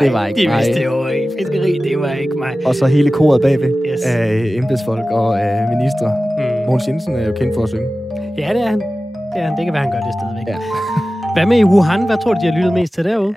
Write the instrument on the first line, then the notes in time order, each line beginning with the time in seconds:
marimba
Already playing: A3
0.01 E4 C5
0.07 C5
0.16 C5
0.24 C5
0.32 C5
0.37 A3 C5
0.47 C5
0.54 C5
0.62 C5
0.70 E4 C5
0.77 C5
0.84 C5
0.92 C5
0.99 C5
1.09 A3 A#4
1.45 D3 A4
1.63 F4
1.80 F3 G4
2.16 D4 A4
2.51 F3 A#4
2.69 G4
2.86 D4 A4
2.93 A4
3.01 A4
3.09 A4
3.17 A4
3.22 F3 A4
3.33 A4
3.40 A4
3.48 A4
3.57 D4 A4
3.65 A4
3.73 A4
3.81 A4
3.92 F3
4.28 G#2
4.62 G#3 D#5
4.96 G#4 F5
5.03 F5
5.10 F5
5.17 F5
5.24 F5
5.31 G#3 F5
5.37 F5
5.44 F5
5.51 F5
5.58 F5
5.67 D#3 D#5
5.74 D#5
5.81 D#5
5.88 D#5
5.95 D#5
6.02 G#3 D#5
6.09 D#5
6.16 D#5
6.23 D#5
6.30 D#5
6.38 G#4 D#5
6.44 D#5
6.50 D#5
6.57 D#5
6.64 D#5
6.71 G#3 D5
7.07 F2 C5
7.25 G#4
7.41 G#3 A#4
7.76 C3 C5
8.10 G#3 D5
8.45 C3 C5
8.80 G#3 D5
9.15 C3 D#5
9.32 F5
9.50 G#3 G5
9.83 G2 F5
10.02 A5
10.18 A3 G5
10.54 A4 A5
10.70 C6
10.88 A3 A#5
11.23 G2 G5
11.29 G5
11.36 G5
11.44 G5
11.51 G5
11.57 A3 G5
11.66 G5
11.72 G5
11.79 G5
11.86 G5
11.93 A4 G5
12.01 G5
12.08 G5
12.16 G5
12.28 A3 F5
12.62 G2 E5
12.70 E5
12.77 E5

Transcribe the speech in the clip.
Det var ikke De mig. vidste over i fiskeri, det var ikke mig. Og så hele koret bagved yes. af embedsfolk og af ministre. Mm. Mogens Jensen er jo kendt for at synge. Ja, det er han. Det er han. Det kan være, han gør det stadigvæk. Ja. Hvad med i Wuhan? Hvad tror du, de har lyttet mest til derude?